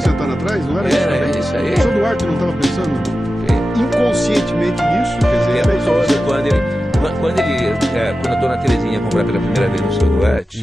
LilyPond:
<<
  \new Staff \with { instrumentName = "Grand piano" } { \time 4/4 \key f \major \tempo 4 = 70 f''4 d''4 c''4. r8 | r8 d''4 f''8 d''8. d''8. c''8~ | c''8 e''4 f''2 r8 | }
  \new Staff \with { instrumentName = "French horn section" } { \time 4/4 \key f \major r1 | r1 | r2 r8 f'8 g'16 aes'8. | }
  \new Staff \with { instrumentName = "Grand piano" } { \time 4/4 \key f \major <c' f' a'>4 <c' f' a'>4 <c' f' a'>4 <c' f' a'>4 | <c' d' f' bes'>4 <d' f' c''>4 <d' f' c''>4 <d' f' c''>4 | <c' f' a'>4 <c' f' a'>4 <d' aes' bes'>4 <d' aes' bes'>4 | }
  \new Staff \with { instrumentName = "Grand piano" } { \clef bass \time 4/4 \key f \major c4. r2 r8 | <bes, f>4. r2 r8 | c4. r8 <bes, f>4. r8 | }
  \new Staff \with { instrumentName = "String section" } { \time 4/4 \key f \major << { <a c'>1 | <bes d'>1 | <a c'>2 <bes d'>2 | } \\ { f1~ | f1~ | f2 aes2 | } >> }
  \new Staff \with { instrumentName = "Fretless electric bass" } { \clef bass \time 4/4 \key f \major f,,8. f,,4.~ f,,16 f,,8 g,,8 a,,8 | bes,,8. bes,,4.~ bes,,16 bes,,8 bes,,8 g,,8 | f,,8. f,,4~ f,,16 bes,,8 bes,,8 aes,,8 c,8 | }
  \new DrumStaff \with { instrumentName = "Drums" } \drummode { \time 4/4 <hh bd>8 hh8 <hh sn>8 hh8 <hh bd>8 hh8 <hh sn>16 hh16 hh8 | <hh bd>8 hh8 <hh sn>8 hh8 <hh bd>8 <hh bd>8 <hh sn>16 hh16 <hh bd>8 | <hh bd>8 hh16 hh16 <hh sn>8 hh8 <hh bd sn>8 <hh tommh>16 tommh16 <hh toml>16 hh16 <hh tomfh>16 tomfh16 | }
>>